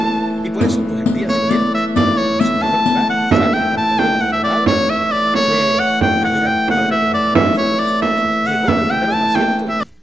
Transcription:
0.00 3.32 A2 medium
0.00 3.32 E3 medium
0.00 0.37 A5 medium
0.16 frame drum soft
0.38 frame drum soft
0.61 riq medium
0.61 frame drum medium
1.06 riq medium
1.06 frame drum soft
1.29 1.53 C#5 medium
1.29 frame drum medium
1.51 1.74 D5 medium
1.51 riq medium
1.51 frame drum soft
1.74 1.84 E5 medium
1.96 2.19 D5 medium
1.96 riq medium
1.96 frame drum medium
2.18 2.41 C#5 medium
2.18 riq soft
2.40 2.64 E5 medium
2.40 riq medium
2.62 3.08 A5 medium
2.62 frame drum medium
2.86 riq medium
2.86 frame drum soft
3.10 3.30 F#5 medium
3.31 8.69 A2 medium
3.31 8.70 E3 medium
3.31 3.55 E5 medium
3.31 frame drum medium
3.54 3.76 G5 medium
3.54 frame drum soft
3.76 4.00 A5 medium
3.76 frame drum soft
3.99 4.23 G5 loud
3.99 frame drum medium
4.21 4.32 F#5 medium
4.32 4.43 E5 medium
4.43 4.64 D5 medium
4.43 frame drum soft
4.66 4.91 C#5 medium
4.66 frame drum medium
4.89 5.13 E5 medium
4.89 frame drum soft
5.11 5.33 D5 medium
5.11 frame drum soft
5.34 5.81 C#5 loud
5.34 frame drum medium
5.79 6.01 F#5 medium
5.79 frame drum soft
6.01 6.22 G5 medium
6.01 frame drum medium
6.23 6.48 F#5 medium
6.23 frame drum soft
6.45 6.68 G5 medium
6.45 frame drum soft
6.68 6.90 F#5 medium
6.68 frame drum medium
6.91 7.11 E5 medium
7.13 7.34 D5 medium
7.13 frame drum soft
7.35 7.56 E5 medium
7.35 frame drum medium
7.58 7.81 C#5 medium
7.79 8.01 D5 medium
8.02 8.48 E5 medium
8.02 frame drum medium
8.25 frame drum soft
8.47 8.70 F#5 medium
8.68 9.83 A2 medium
8.68 9.83 E3 medium
8.68 8.92 E5 medium
8.68 frame drum medium
8.91 9.15 G5 medium
8.91 frame drum soft
9.13 9.37 A5 medium
9.13 frame drum soft
9.35 9.58 G5 medium
9.35 frame drum medium
9.69 9.82 E5 medium

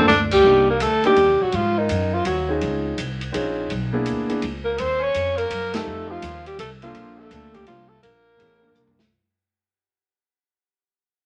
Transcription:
0.08 0.43 D2 medium
0.08 0.22 D4 loud
0.08 snare medium
0.31 0.65 G3 medium
0.31 0.66 G4 loud
0.31 kick medium
0.31 crash medium
0.44 0.79 C2 medium
0.44 0.65 A#3 medium
0.44 0.66 C4 soft
0.44 0.66 D4 soft
0.44 0.66 D#4 soft
0.44 0.67 G4 medium
0.70 0.83 A#3 medium
0.70 0.84 A#4 medium
0.80 1.15 D2 medium
0.80 1.04 A3 medium
0.80 1.05 A4 loud
0.80 hi-hat pedal medium
0.80 ride medium
1.04 1.43 G3 medium
1.04 1.15 A#3 medium
1.04 1.16 C4 medium
1.04 1.16 D4 medium
1.04 1.16 D#4 medium
1.04 1.16 G4 medium
1.04 1.43 G4 loud
1.04 ride soft
1.16 1.31 D#2 medium
1.16 ride medium
1.30 1.41 C2 medium
1.41 1.52 A#1 medium
1.41 1.56 F#3 medium
1.41 1.57 F#4 medium
1.52 1.88 G#2 medium
1.52 1.80 F3 medium
1.52 1.80 F4 medium
1.52 ride medium
1.78 2.16 D#3 medium
1.78 2.16 D#4 medium
1.89 2.25 F#2 medium
1.89 hi-hat pedal soft
1.89 ride medium
2.14 2.26 F3 medium
2.14 2.25 F4 medium
2.25 2.61 D#2 medium
2.25 2.54 F#3 medium
2.25 2.53 F#4 medium
2.25 ride medium
2.48 2.95 C4 medium
2.48 2.96 C#4 medium
2.48 2.96 D#4 medium
2.48 2.96 F4 medium
2.48 2.96 G#4 medium
2.61 2.97 C#2 medium
2.61 ride soft
2.98 3.33 C2 medium
2.98 hi-hat pedal soft
2.98 ride medium
3.21 ride medium
3.32 3.70 A#1 medium
3.32 3.69 C4 medium
3.32 3.69 C#4 medium
3.32 3.70 D#4 medium
3.32 3.70 F4 medium
3.32 3.70 G#4 medium
3.32 ride medium
3.70 4.06 B1 medium
3.70 ride medium
3.92 4.27 A#3 medium
3.92 4.27 B3 medium
3.92 4.27 D4 medium
3.92 4.27 E4 medium
3.92 4.28 G#4 medium
4.06 4.42 D2 medium
4.06 hi-hat pedal soft
4.06 ride medium
4.28 4.41 A#3 medium
4.28 4.41 B3 medium
4.28 4.41 D4 medium
4.28 4.41 E4 medium
4.28 4.41 G#4 medium
4.28 ride medium
4.42 4.78 C#2 medium
4.42 ride medium
4.65 4.79 A#3 medium
4.65 4.81 A#4 medium
4.78 5.14 D#2 medium
4.78 5.02 C4 loud
4.78 5.04 C5 loud
4.78 ride medium
5.00 5.38 C#4 medium
5.00 5.39 C#5 loud
5.14 5.50 F2 medium
5.14 hi-hat pedal medium
5.14 ride medium
5.36 5.75 A#3 medium
5.36 5.77 A#4 loud
5.36 ride medium
5.50 5.86 F#2 medium
5.50 ride medium
5.74 6.10 A3 medium
5.74 6.21 A3 medium
5.74 6.21 C4 medium
5.74 6.21 D#4 medium
5.74 6.21 F4 medium
5.74 6.22 G4 medium
5.74 6.13 A4 medium
5.74 snare medium
5.74 ride medium
5.87 6.22 F2 medium
6.09 6.46 F3 medium
6.09 6.46 F4 medium
6.22 6.58 D#2 medium
6.22 hi-hat pedal medium
6.22 ride medium
6.46 6.59 G3 medium
6.46 6.59 G4 medium
6.46 ride soft
6.58 6.94 C2 loud
6.58 6.70 A3 medium
6.58 6.70 A4 loud
6.58 hi-hat pedal medium
6.58 ride medium
6.82 7.20 F3 medium
6.82 7.29 A#3 medium
6.82 7.29 C4 medium
6.82 7.29 D4 medium
6.82 7.21 F4 medium
6.82 7.30 F4 medium
6.82 7.30 A4 medium
6.82 ride soft
6.95 7.30 A#1 medium
6.95 ride medium
7.19 7.57 A3 medium
7.19 7.56 A4 loud
7.30 7.66 D2 medium
7.30 7.86 A#3 medium
7.30 7.86 C4 medium
7.30 7.87 D4 medium
7.30 7.87 F4 medium
7.30 7.87 A4 medium
7.30 hi-hat pedal medium
7.30 ride medium
7.54 7.67 G3 medium
7.54 7.67 G4 medium
7.54 kick medium
7.54 ride medium
7.67 8.02 C2 medium
7.67 7.92 F3 medium
7.67 7.90 F4 medium
7.67 ride medium
7.88 8.02 A3 medium
7.88 8.03 A4 medium
8.03 8.38 A#1 medium
8.03 8.95 A#3 medium
8.03 8.95 A#4 loud
8.03 ride medium
8.37 8.74 A1 loud
8.37 8.59 A3 medium
8.37 8.60 B3 medium
8.37 8.60 C#4 medium
8.37 8.60 E4 medium
8.37 8.61 G#4 medium
8.37 ride medium
8.62 8.94 A#3 medium
8.62 8.94 C4 medium
8.62 8.94 D4 medium
8.62 8.95 F4 medium
8.62 8.95 A#4 medium
8.75 9.10 C2 medium
8.75 hi-hat pedal medium
8.87 floor tom medium
8.99 snare medium

